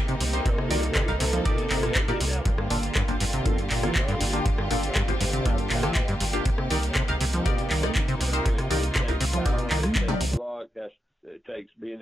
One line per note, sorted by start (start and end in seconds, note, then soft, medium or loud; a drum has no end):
0.00 2.42 C3 medium
0.00 6.41 A#3 medium
0.00 2.42 D#4 medium
0.00 0.44 G4 medium
0.08 0.15 C3 loud
0.08 closed hi-hat soft
0.20 0.41 C2 loud
0.20 0.25 C3 medium
0.20 open hi-hat loud
0.33 0.45 D#4 loud
0.33 0.45 G4 medium
0.33 0.45 A#4 medium
0.33 0.45 C5 loud
0.33 closed hi-hat medium
0.45 0.50 C3 loud
0.45 2.44 A4 medium
0.45 kick loud
0.45 closed hi-hat medium
0.58 0.68 C3 medium
0.58 cross-stick medium
0.70 0.90 C2 loud
0.70 0.78 D#3 medium
0.70 0.83 D#4 medium
0.70 0.83 G4 medium
0.70 0.83 A#4 medium
0.70 0.83 D5 loud
0.70 open hi-hat loud
0.83 closed hi-hat medium
0.95 1.03 C3 loud
0.95 kick loud
0.95 cross-stick medium
0.95 clap loud
0.95 closed hi-hat medium
1.08 1.12 C2 loud
1.08 1.18 C2 medium
1.08 1.16 D#4 medium
1.08 1.16 G4 medium
1.08 1.16 A#4 medium
1.08 1.16 F5 medium
1.08 closed hi-hat soft
1.20 1.40 C2 medium
1.20 1.25 C3 loud
1.20 open hi-hat loud
1.33 1.47 F3 medium
1.33 closed hi-hat medium
1.45 1.59 A#2 loud
1.45 1.68 D#4 medium
1.45 1.68 G4 medium
1.45 1.68 A#4 medium
1.45 1.68 D5 loud
1.45 kick loud
1.45 closed hi-hat medium
1.58 1.68 C3 medium
1.58 closed hi-hat soft
1.70 1.90 G1 medium
1.70 1.85 C3 medium
1.70 1.78 D#4 medium
1.70 1.78 G4 medium
1.70 1.78 A#4 medium
1.70 1.78 D5 medium
1.70 clap medium
1.70 open hi-hat loud
1.83 1.93 A#2 medium
1.83 cross-stick medium
1.83 closed hi-hat soft
1.95 2.00 C4 medium
1.95 kick loud
1.95 clap loud
1.95 closed hi-hat medium
2.08 2.12 A#2 loud
2.08 2.20 D#4 medium
2.08 2.20 G4 medium
2.08 2.20 A#4 medium
2.08 2.20 D5 loud
2.08 closed hi-hat soft
2.20 2.40 C2 medium
2.20 2.25 C3 medium
2.20 open hi-hat loud
2.33 closed hi-hat medium
2.45 2.50 G2 loud
2.45 6.41 D3 medium
2.45 6.41 F4 medium
2.45 8.41 G4 medium
2.45 kick loud
2.45 closed hi-hat medium
2.58 2.68 G2 medium
2.58 cross-stick medium
2.70 2.91 G1 loud
2.70 2.77 A#2 medium
2.70 2.83 A#3 loud
2.70 2.83 D4 medium
2.70 2.83 F4 medium
2.70 2.83 A4 loud
2.70 open hi-hat loud
2.83 closed hi-hat medium
2.95 3.03 G2 loud
2.95 kick loud
2.95 cross-stick medium
2.95 clap loud
2.95 closed hi-hat medium
3.08 3.18 G1 medium
3.08 3.12 G1 loud
3.08 3.16 A#3 medium
3.08 3.16 D4 medium
3.08 3.16 F4 medium
3.08 3.16 C5 medium
3.08 closed hi-hat soft
3.20 3.40 G1 medium
3.20 3.25 G2 loud
3.20 open hi-hat loud
3.33 3.47 C3 medium
3.33 closed hi-hat medium
3.45 3.60 F2 loud
3.45 3.80 A#3 medium
3.45 3.80 D4 medium
3.45 3.80 F4 medium
3.45 3.80 A4 loud
3.45 kick loud
3.45 closed hi-hat medium
3.58 3.68 G2 medium
3.58 closed hi-hat soft
3.70 3.91 G1 medium
3.70 3.85 A#2 medium
3.70 clap medium
3.70 open hi-hat loud
3.83 3.97 F3 loud
3.83 3.91 A#3 loud
3.83 3.91 D4 medium
3.83 3.91 F4 medium
3.83 3.91 A4 loud
3.83 cross-stick medium
3.83 closed hi-hat medium
3.95 4.03 G2 loud
3.95 kick loud
3.95 clap loud
3.95 closed hi-hat medium
4.08 4.15 G2 loud
4.08 closed hi-hat soft
4.21 4.41 G1 loud
4.21 4.25 G2 medium
4.21 open hi-hat loud
4.33 4.45 A#3 loud
4.33 4.45 D4 medium
4.33 4.45 F4 medium
4.33 4.45 G4 loud
4.33 closed hi-hat medium
4.46 4.50 G2 loud
4.46 kick loud
4.46 closed hi-hat medium
4.58 4.68 G2 medium
4.58 cross-stick medium
4.70 4.90 G1 loud
4.70 4.78 A#2 medium
4.70 4.83 A#3 medium
4.70 4.83 D4 medium
4.70 4.83 F4 medium
4.70 4.83 A4 loud
4.70 open hi-hat loud
4.83 closed hi-hat medium
4.95 5.03 G2 loud
4.95 kick loud
4.95 cross-stick medium
4.95 clap loud
4.95 closed hi-hat medium
5.08 5.12 G1 loud
5.08 5.18 G1 medium
5.08 5.16 A#3 medium
5.08 5.16 D4 medium
5.08 5.16 F4 medium
5.08 5.16 C5 medium
5.08 closed hi-hat soft
5.21 5.41 G1 medium
5.21 5.25 G2 loud
5.21 open hi-hat loud
5.33 5.47 C3 medium
5.33 closed hi-hat medium
5.45 5.60 F2 loud
5.45 5.80 A#3 medium
5.45 5.80 D4 medium
5.45 5.80 F4 medium
5.45 5.80 A4 loud
5.45 kick loud
5.45 closed hi-hat medium
5.58 5.68 G2 medium
5.58 closed hi-hat soft
5.70 5.91 G1 medium
5.70 5.84 A#2 medium
5.70 clap medium
5.70 open hi-hat loud
5.83 5.97 F3 loud
5.83 5.91 A#3 loud
5.83 5.91 D4 medium
5.83 5.91 F4 medium
5.83 5.91 A4 loud
5.83 cross-stick medium
5.83 closed hi-hat medium
5.95 6.03 G2 loud
5.95 kick loud
5.95 clap loud
5.95 closed hi-hat medium
6.08 6.15 G2 loud
6.08 closed hi-hat soft
6.20 6.41 G1 loud
6.20 6.25 G2 medium
6.20 open hi-hat loud
6.33 6.44 A#3 loud
6.33 6.44 D4 medium
6.33 6.44 F4 medium
6.33 6.44 G4 loud
6.33 closed hi-hat medium
6.45 10.37 C3 medium
6.45 6.50 C3 loud
6.45 10.37 A#3 medium
6.45 10.37 D#4 medium
6.45 kick loud
6.45 closed hi-hat medium
6.58 6.68 C3 medium
6.58 cross-stick medium
6.70 6.91 C2 loud
6.70 6.78 D#3 medium
6.70 6.83 D#4 loud
6.70 6.83 G4 medium
6.70 6.83 A#4 medium
6.70 6.83 D5 loud
6.70 open hi-hat loud
6.83 closed hi-hat medium
6.95 7.03 C3 loud
6.95 kick loud
6.95 cross-stick medium
6.95 clap loud
6.95 closed hi-hat medium
7.08 7.18 C2 medium
7.08 7.12 C2 loud
7.08 7.16 D#4 medium
7.08 7.16 G4 medium
7.08 7.16 A#4 medium
7.08 7.16 F5 loud
7.08 closed hi-hat soft
7.21 7.41 C2 medium
7.21 7.25 C3 loud
7.21 open hi-hat loud
7.33 7.47 F3 medium
7.33 closed hi-hat medium
7.46 7.60 A#2 loud
7.46 7.80 D#4 medium
7.46 7.80 G4 medium
7.46 7.80 A#4 medium
7.46 7.80 D5 loud
7.46 kick loud
7.46 closed hi-hat medium
7.58 7.68 C3 medium
7.58 closed hi-hat soft
7.70 7.91 C2 medium
7.70 7.85 D#3 medium
7.70 clap medium
7.70 open hi-hat loud
7.83 7.97 A#3 loud
7.83 7.90 D#4 medium
7.83 7.90 G4 medium
7.83 7.90 A#4 medium
7.83 7.90 D5 loud
7.83 cross-stick medium
7.83 closed hi-hat medium
7.95 8.02 C3 loud
7.95 kick loud
7.95 clap loud
7.95 closed hi-hat medium
8.08 8.15 C3 loud
8.08 closed hi-hat soft
8.20 8.41 C2 loud
8.20 8.25 C3 medium
8.20 open hi-hat loud
8.33 8.45 D#4 loud
8.33 8.45 G4 medium
8.33 8.45 A#4 medium
8.33 8.45 C5 loud
8.33 closed hi-hat medium
8.45 8.50 C3 loud
8.45 10.37 F4 medium
8.45 kick loud
8.45 closed hi-hat medium
8.58 8.68 C3 medium
8.58 cross-stick medium
8.58 closed hi-hat soft
8.70 8.91 C2 loud
8.70 8.78 D#3 medium
8.70 8.83 D#4 medium
8.70 8.83 G4 medium
8.70 8.83 A#4 medium
8.70 8.82 D5 loud
8.70 open hi-hat loud
8.83 closed hi-hat medium
8.95 9.03 C3 loud
8.95 kick loud
8.95 cross-stick medium
8.95 clap loud
8.95 closed hi-hat medium
9.08 9.12 C2 loud
9.08 9.18 C2 medium
9.08 9.16 D#4 medium
9.08 9.16 G4 medium
9.08 9.16 A#4 medium
9.08 9.16 F5 medium
9.08 closed hi-hat soft
9.21 9.41 C2 medium
9.21 9.25 C3 loud
9.21 open hi-hat loud
9.33 9.47 F3 medium
9.33 closed hi-hat medium
9.45 9.60 A#2 loud
9.45 9.68 D#4 medium
9.45 9.68 G4 medium
9.45 9.68 A#4 medium
9.45 9.68 D5 loud
9.45 kick loud
9.45 closed hi-hat medium
9.58 9.68 C3 medium
9.58 closed hi-hat soft
9.70 9.91 C2 medium
9.70 9.85 D#3 medium
9.70 9.78 D#4 medium
9.70 9.78 G4 medium
9.70 9.78 A#4 medium
9.70 9.78 D5 medium
9.70 clap medium
9.70 open hi-hat loud
9.83 9.97 A#3 loud
9.83 cross-stick medium
9.83 closed hi-hat medium
9.95 10.03 C3 loud
9.95 kick loud
9.95 clap loud
9.95 closed hi-hat medium
9.95 high tom medium
10.08 10.15 C3 loud
10.08 10.20 D#4 medium
10.08 10.20 G4 medium
10.08 10.20 A#4 medium
10.08 10.20 D5 loud
10.08 closed hi-hat soft
10.08 high tom medium
10.21 10.37 C2 medium
10.21 10.25 C3 medium
10.21 open hi-hat loud
10.33 closed hi-hat medium
10.33 mid tom medium